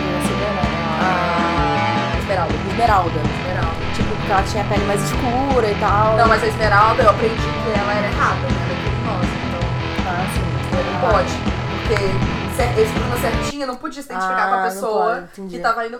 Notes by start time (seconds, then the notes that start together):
Already playing: D2 D3 A3 D4 A4 D5
0.23 B1 B2 F#3 B3, snare, crash
0.43 D2 D3 A3
0.61 D2 D3 A3 D4, kick, snare, crash
0.99 E2 E3 B3 E4 B4 E5, snare, crash
1.34 E3 D4 A4 D5
1.38 E2 B3 E4, snare, crash
1.57 D3 D4 A4 D5, kick
1.76 A2 A3 E4 A4, snare
1.95 B2 B3 F#4 B4, snare
2.12 E1 E2 E4 G#4 B4, kick, open hi-hat
2.16 B2 E3
2.31 E1 E2 B2
2.49 E1 E2 B2, kick, snare, open hi-hat
2.69 E1 E2 B2 E3
2.86 E1 E2 B2, kick, open hi-hat
3.05 B1 E2 B2
3.24 D2 E2 B2 E3, kick, snare, open hi-hat
3.44 E1 E2 B2
3.62 E1 E2 B2, kick, open hi-hat
3.81 E1 E2 B2 E3
4.00 E1 E2 B2, kick, snare, open hi-hat
4.19 D2 E2 B2 E3
4.37 E1 E2 B2, kick, open hi-hat
4.56 E1 E2 B2
4.73 G1 G2 D3 G3 G4, kick
4.77 D4 D5, snare, open hi-hat
4.93 G2 D3
5.11 E1 E2 B2 E3 E4 G#4 B4, kick, open hi-hat
5.29 E1 E2 B2
5.50 E1 E2 B2, kick, snare, open hi-hat
5.67 E1 E2 B2 E3
5.86 E1 E2 B2, kick, open hi-hat
6.05 B1 E2 B2
6.25 D2 E2 B2 E3, kick, snare, open hi-hat
6.43 E1 E2 B2
6.61 E1 E2 B2, kick, open hi-hat
6.80 E1 E2 B2 E3
6.99 E1 E2 B2, kick, snare, open hi-hat
7.18 D2 E2 B2 E3
7.37 D2 D3 A3 D4 A4 D5, kick, open hi-hat
7.55 C#2 D3 A3
7.73 B1 B2 F#3 B3 F#4 B4, kick, snare, open hi-hat
7.93 B2 F#3
8.12 E1 E2 B2 E3 E4 G#4 B4, kick, open hi-hat
8.30 E1 E2 B2
8.48 E1 E2 B2, kick, snare, open hi-hat
8.65 E1 E2 B2 E3
8.86 E1 E2 B2, kick, open hi-hat
9.04 B1 E2 B2
9.23 D2 E2 B2 E3, kick, snare, open hi-hat
9.41 E1 E2 B2
9.61 E1 E2 B2, kick, open hi-hat
9.79 E1 E2 B2 E3
9.98 E1 E2 B2, kick, snare, open hi-hat
10.18 D2 E2 B2 E3
10.35 E1 E2 B2, kick, open hi-hat
10.53 E1
10.58 E2 B2
10.72 G1 G2 D4 G4 D5, kick, snare, open hi-hat
10.77 D3 G3
10.92 G2 D3
11.10 E1 E2 E3 E4 G#4 B4, kick, open hi-hat
11.14 B2
11.29 E1 E2 B2
11.46 E1, kick, snare, open hi-hat
11.51 E2 B2
11.67 E1 E2 B2 E3
11.85 E1 E2, kick, open hi-hat
11.89 B2
12.04 B1 E2 B2
12.22 D2 E2, kick, snare, open hi-hat
12.26 B2 E3
12.41 E1 E2 B2
12.59 E1 E2 B2, kick, open hi-hat
12.76 E1 E2 B2 E3
12.96 E1 E2 B2, kick, snare, open hi-hat
13.15 C#2 E2 B2 E3
13.31 D2 D3 A3 D4 A4 D5, kick, open hi-hat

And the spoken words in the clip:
Que é cigana? É a. A Esmeralda. Esmeralda. Esmeralda. Tipo, porque ela tinha a pele mais escura e tal. Não, mas a Esmeralda, eu aprendi que ela era errada, né? Ela é criminosa, então Ah, sim. é, não Ela pode. Porque esse Bruna Certinha não podia se identificar Ah, com a pessoa pode, que tava indo